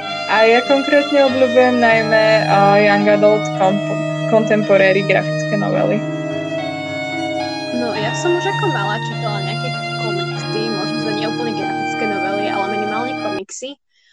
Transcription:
0.00 1.27 G#2 soft
0.00 2.19 B3 soft
0.00 0.35 D4 soft
0.05 0.64 G#3 soft
0.05 1.28 F5 medium
0.36 0.95 D4 soft
0.65 4.55 G#3 soft
0.96 1.33 D4 soft
1.27 5.18 G#2 soft
1.27 1.90 D#5 medium
1.60 2.75 D#4 soft
1.89 2.47 D#3 soft
1.89 3.02 G#5 medium
2.20 4.35 B3 soft
2.48 3.01 D#3 soft
2.76 3.29 D#4 soft
3.00 3.54 D#3 soft
3.00 3.56 F#5 medium
3.30 3.82 D#4 soft
3.55 4.08 D#3 soft
3.55 4.64 E5 medium
3.83 4.89 D#4 soft
4.09 4.62 D#3 soft
4.36 5.80 B3 soft
4.62 5.17 D#3 soft
4.62 5.18 D#5 medium
4.90 5.45 D#4 soft
5.18 5.80 D#3 soft
5.18 5.74 D#5 medium
5.46 5.80 D#4 soft
5.74 8.00 C#2 soft
5.74 6.60 E5 medium
6.03 7.11 E4 soft
6.30 6.85 G#2 soft
6.58 8.00 C#4 soft
6.58 7.42 F#5 medium
6.86 7.39 G#2 soft
7.12 7.66 E4 soft
7.40 8.00 G#2 soft
7.40 7.97 G#5 medium
7.68 8.00 E4 soft
7.94 10.40 D2 soft
7.94 9.13 A#5 medium
8.23 9.41 F4 soft
8.52 9.11 D3 soft
8.82 11.29 A#3 soft
9.11 9.72 D3 soft
9.11 10.34 F5 medium
9.42 10.03 F4 soft
9.73 10.41 D3 soft
10.04 10.41 F4 soft
10.35 13.39 D#2 soft
10.35 11.62 G#5 medium
10.67 11.92 D#4 soft
10.99 11.60 A#2 soft
11.30 13.39 A#3 soft
11.60 12.23 A#2 soft
11.60 13.16 G5 soft
11.93 12.54 D#4 soft
12.25 12.84 A#2 soft
12.55 13.16 D#4 soft
12.86 13.39 A#2 soft
13.17 13.39 D#4 soft
13.17 13.39 G#5 soft

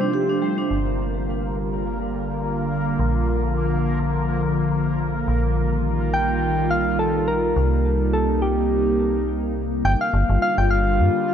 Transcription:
0.00 0.68 C3 medium
0.00 0.72 C4 medium
0.00 0.10 D4 medium
0.00 0.42 C5 medium
0.00 0.72 C5 medium
0.14 0.25 G4 medium
0.29 0.38 D4 medium
0.42 0.53 G3 medium
0.58 0.67 D4 medium
0.71 2.97 G1 medium
0.71 5.24 D3 medium
0.71 2.97 G3 medium
0.71 7.52 A#3 medium
0.71 9.86 A#3 medium
0.71 5.24 F4 medium
0.71 9.86 A#4 medium
2.99 5.25 A#1 medium
2.99 5.25 F3 medium
5.28 7.54 A#1 medium
5.28 7.54 D#3 medium
5.28 9.81 G3 medium
5.28 7.54 F4 medium
6.14 6.72 G5 loud
6.71 7.01 F5 loud
6.99 7.29 A4 medium
7.28 8.13 A#4 loud
7.56 9.82 C2 medium
7.56 9.83 C3 medium
7.56 9.83 A#3 medium
7.56 9.83 D#4 medium
8.13 8.43 A4 medium
8.42 9.56 G4 medium
9.85 9.95 G1 loud
9.85 11.34 D3 medium
9.85 11.34 G3 medium
9.85 11.34 A#3 medium
9.85 11.34 F4 medium
9.85 9.92 G5 loud
10.01 10.39 F5 loud
10.14 10.24 G1 medium
10.29 10.38 G1 medium
10.42 10.57 F5 loud
10.58 11.01 G1 medium
10.58 10.72 G5 loud
10.71 11.34 F5 loud
10.99 11.09 G2 loud

